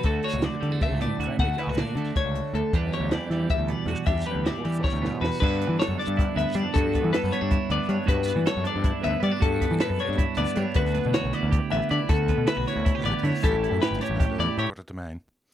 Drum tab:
CC |-------|-------|-------|-------|
HH |xxxxxxx|xxxxxxx|xxxxxxx|xxxx---|
SD |--o----|-oo-o--|--oo---|--o-ooo|
BD |o---o--|o---o--|o---o--|o---o--|

CC |x------|-------|-------|-------|
HH |-xxxxxx|xxxxxxx|xxxxxxx|xxxxxxx|
SD |--oo---|--oo---|-oo--o-|--o---o|
BD |o---o--|oo--o--|o---o--|oo--o--|

CC |-------|-------|-------|
HH |xxxxxxx|xxxxxxx|xxxxxxx|
SD |--o--o-|--oo---|--oooo-|
BD |o---o--|oo--o--|o---o--|